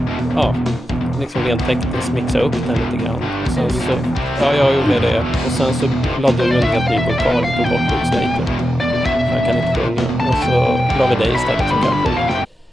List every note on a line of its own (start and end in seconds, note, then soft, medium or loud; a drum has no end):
0.07 0.18 E1 medium
0.07 0.17 E2 medium
0.07 0.17 B2 loud
0.18 0.30 E1 medium
0.18 0.30 E2 medium
0.18 0.30 B2 medium
0.18 open hi-hat medium
0.31 0.42 E1 medium
0.31 0.42 E2 medium
0.31 0.42 B2 medium
0.42 0.53 E1 medium
0.42 0.53 E2 medium
0.42 0.54 B2 medium
0.42 kick medium
0.55 0.76 E1 medium
0.55 0.73 E2 medium
0.55 0.73 B2 medium
0.66 snare loud
0.66 open hi-hat medium
0.90 1.00 E1 medium
0.90 1.00 E2 medium
0.90 1.00 B2 medium
0.90 kick medium
1.01 1.23 E1 medium
1.01 1.20 E2 medium
1.01 1.20 B2 medium
1.13 open hi-hat medium
1.35 1.47 G1 loud
1.35 1.47 G2 medium
1.35 1.47 D3 loud
1.47 1.59 E1 medium
1.47 1.58 E2 medium
1.47 1.59 B2 medium
1.59 1.71 E1 loud
1.59 1.69 E2 loud
1.59 1.70 B2 loud
1.59 kick loud
1.59 open hi-hat medium
1.70 1.82 E1 medium
1.70 1.81 E2 medium
1.70 1.81 B2 medium
1.82 1.94 E1 medium
1.82 1.93 E2 medium
1.82 1.94 B2 medium
1.82 kick medium
1.93 2.05 F1 medium
1.93 2.04 F2 loud
1.93 2.04 C3 loud
2.04 2.17 E1 medium
2.04 2.15 E2 medium
2.04 2.15 B2 medium
2.04 open hi-hat medium
2.16 2.29 E1 medium
2.16 2.27 E2 medium
2.16 2.27 B2 medium
2.28 2.40 E1 medium
2.28 2.38 E2 medium
2.28 2.39 B2 medium
2.28 kick medium
2.39 2.52 E1 medium
2.39 2.51 E2 medium
2.39 2.52 B2 medium
2.52 2.64 E1 medium
2.52 2.62 E2 medium
2.52 2.63 B2 medium
2.52 snare loud
2.52 open hi-hat medium
2.63 2.76 E1 medium
2.63 2.73 E2 medium
2.63 2.74 B2 medium
2.74 2.88 E1 loud
2.74 2.86 E2 loud
2.74 2.87 B2 loud
2.74 kick medium
2.87 3.00 E1 medium
2.87 2.98 E2 medium
2.87 2.98 B2 medium
2.99 3.22 E1 medium
2.99 3.18 E2 medium
2.99 3.19 B2 medium
2.99 open hi-hat medium
3.21 3.45 G1 medium
3.21 3.44 G2 medium
3.21 3.45 D3 medium
3.21 3.46 G3 loud
3.45 3.57 E1 medium
3.45 3.56 E2 medium
3.45 3.56 B2 medium
3.45 kick loud
3.45 open hi-hat medium
3.57 3.69 E1 medium
3.57 3.68 E2 medium
3.57 3.68 B2 medium
3.69 3.81 E1 medium
3.69 3.79 E2 medium
3.69 3.79 B2 medium
3.69 kick medium
3.80 3.94 E1 medium
3.80 3.91 E2 medium
3.80 3.91 B2 medium
3.92 4.06 E1 medium
3.92 4.02 E2 medium
3.92 4.03 B2 medium
3.92 open hi-hat medium
4.04 4.16 E1 medium
4.04 4.16 E2 medium
4.04 4.14 B2 medium
4.15 4.39 C2 medium
4.15 4.39 C3 medium
4.15 4.39 G3 medium
4.15 4.40 C4 medium
4.15 kick medium
4.38 4.62 E1 medium
4.38 4.62 E2 medium
4.38 4.63 B2 medium
4.38 4.63 E3 loud
4.38 snare medium
4.62 4.86 F1 loud
4.62 4.86 F2 medium
4.62 4.86 C3 loud
4.62 4.86 F3 medium
4.62 high tom medium
4.86 4.98 G1 loud
4.86 4.98 G2 medium
4.86 4.98 D3 medium
4.86 mid tom medium
4.97 5.10 A#1 medium
4.97 5.10 A#2 medium
4.97 5.10 F3 medium
4.97 mid tom medium
5.09 5.33 E1 medium
5.09 5.31 E2 medium
5.09 5.32 B2 medium
5.09 5.34 E3 loud
5.09 floor tom loud
5.21 floor tom medium
5.32 5.45 E1 medium
5.32 5.44 E2 loud
5.32 5.44 B2 loud
5.32 kick loud
5.32 crash loud
5.32 crash medium
5.45 5.56 E1 medium
5.45 5.55 E2 medium
5.45 5.55 B2 medium
5.56 5.68 E1 medium
5.56 5.67 E2 medium
5.56 5.67 B2 medium
5.69 5.80 E1 medium
5.69 5.79 E2 medium
5.69 5.79 B2 medium
5.80 5.92 E1 medium
5.80 5.90 E2 medium
5.80 5.91 B2 medium
5.80 crash medium
5.92 6.03 E1 medium
5.92 6.03 E2 medium
5.92 6.04 B2 medium
6.03 6.15 F1 medium
6.03 6.13 F2 medium
6.03 6.15 C3 loud
6.03 kick loud
6.14 muted distorted electric guitar stroke medium
6.14 muted picked electric bass stroke soft
6.27 6.38 E1 medium
6.27 6.37 E2 medium
6.27 6.38 B2 medium
6.27 snare loud
6.27 crash medium
6.38 6.49 E1 medium
6.38 6.49 E2 medium
6.38 6.49 B2 medium
6.38 6.51 C5 medium
6.50 6.61 E1 medium
6.50 6.62 E2 medium
6.50 6.61 B2 medium
6.50 6.62 D5 medium
6.61 6.73 D2 loud
6.61 6.72 D3 medium
6.61 6.73 A3 loud
6.61 6.74 E5 medium
6.61 kick loud
6.72 6.95 E1 medium
6.72 6.91 E2 medium
6.72 6.92 B2 medium
6.72 6.85 G5 medium
6.72 crash medium
6.88 6.97 F5 loud
6.95 7.19 E1 medium
6.95 7.15 E2 medium
6.95 7.15 B2 medium
6.95 7.09 E5 medium
7.10 7.19 D5 medium
7.18 7.31 A#1 loud
7.18 7.29 A#2 loud
7.18 7.31 F3 loud
7.18 7.31 E5 loud
7.18 kick loud
7.18 crash medium
7.29 7.53 E1 medium
7.29 7.49 E2 medium
7.29 7.49 B2 medium
7.29 7.38 B4 loud
7.44 7.64 F5 medium
7.53 7.65 E1 medium
7.53 7.64 E2 medium
7.53 7.65 B2 medium
7.64 7.76 E1 medium
7.64 7.76 E2 medium
7.64 7.76 B2 medium
7.64 8.35 G5 loud
7.64 crash medium
7.77 7.88 E1 medium
7.77 7.89 E2 medium
7.77 7.87 B2 medium
7.88 8.00 D2 medium
7.88 8.00 D3 loud
7.88 8.00 A3 loud
7.88 kick loud
8.00 8.12 E1 medium
8.00 8.10 E2 medium
8.00 8.11 B2 medium
8.12 8.23 E1 medium
8.12 8.23 E2 medium
8.12 8.23 B2 medium
8.12 snare loud
8.12 crash medium
8.24 8.36 E1 medium
8.24 8.33 E2 medium
8.24 8.33 B2 medium
8.34 8.47 E1 medium
8.34 8.45 E2 medium
8.34 8.46 B2 medium
8.46 8.58 E1 medium
8.46 8.57 E2 medium
8.46 8.58 B2 loud
8.46 kick loud
8.58 8.81 E1 medium
8.58 8.77 E2 medium
8.58 8.77 B2 medium
8.58 crash medium
8.80 8.93 E1 medium
8.80 8.92 E2 medium
8.80 8.92 B2 medium
8.80 9.04 D5 loud
8.93 9.05 E1 medium
8.93 9.03 E2 medium
8.93 9.04 B2 medium
9.04 9.16 E1 loud
9.04 9.14 E2 loud
9.04 9.15 B2 loud
9.04 9.71 E5 medium
9.04 kick loud
9.04 crash medium
9.15 9.28 E1 medium
9.15 9.25 E2 medium
9.15 9.25 B2 medium
9.26 9.39 E1 medium
9.26 9.37 E2 medium
9.26 9.38 B2 medium
9.39 9.51 E1 medium
9.39 9.50 E2 medium
9.39 9.50 B2 medium
9.51 9.62 E1 medium
9.51 9.61 E2 medium
9.51 9.62 B2 medium
9.51 crash medium
9.62 9.74 E1 medium
9.62 9.73 E2 medium
9.62 9.74 B2 medium
9.74 9.85 F1 medium
9.74 9.85 F2 loud
9.74 9.86 C3 loud
9.74 kick loud
9.86 muted picked electric bass stroke soft
9.86 muted distorted electric guitar stroke medium
9.97 10.08 E1 medium
9.97 10.08 E2 medium
9.97 10.08 B2 medium
9.97 snare loud
9.97 crash medium
10.09 10.20 E1 medium
10.09 10.19 E2 medium
10.09 10.19 B2 medium
10.20 10.32 E1 medium
10.20 10.32 E2 medium
10.20 10.31 B2 medium
10.20 10.42 A5 loud
10.32 10.43 D2 medium
10.32 10.43 D3 medium
10.32 10.44 A3 loud
10.32 kick loud
10.43 10.65 E1 medium
10.43 10.62 E2 medium
10.43 10.62 B2 medium
10.43 11.09 G5 medium
10.43 crash medium
10.66 10.88 E1 medium
10.66 10.85 E2 medium
10.66 10.85 B2 medium
10.89 11.23 G1 medium
10.89 11.23 G2 loud
10.89 11.24 D3 loud
10.89 11.24 G3 loud
10.89 kick loud
10.89 crash medium
11.24 11.35 E1 medium
11.24 11.35 E2 loud
11.24 11.35 B2 loud
11.24 kick loud
11.35 11.47 B1 loud
11.35 11.47 B2 loud
11.35 11.47 F#3 loud
11.35 11.47 B5 medium
11.35 crash medium
11.48 11.59 A1 medium
11.48 11.59 A2 medium
11.48 11.60 E3 loud
11.48 11.59 E5 medium
11.59 12.02 G1 loud
11.59 12.05 G2 medium
11.59 12.05 D3 medium
11.59 12.06 G3 loud
11.59 11.71 G5 medium
11.59 kick loud
11.71 11.82 B5 medium
11.82 11.92 C6 medium
11.82 snare loud
11.82 crash medium
11.92 12.05 B5 medium
12.03 12.28 E1 loud
12.03 12.26 E2 medium
12.03 12.17 A5 loud
12.03 kick loud
12.07 12.29 E2 loud
12.07 12.29 B2 loud
12.07 12.29 E3 loud
12.17 12.28 F5 medium
12.29 12.40 F1 loud
12.29 12.40 F2 medium
12.29 12.40 C3 loud
12.29 12.43 G5 medium
12.29 snare medium
12.41 12.46 E1 loud
12.41 12.46 E2 medium
12.41 12.46 B2 loud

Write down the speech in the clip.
ja, liksom rent tekniskt mixa upp den lite grann. Och Du sen gjorde så, faktiskt Ja, jag gjorde det. Och sen så la du en helt ny vokal. Vi tog bort Luke Mm. För han kan inte sjunga. Och så la vi dig istället som Mm. kan sjunga.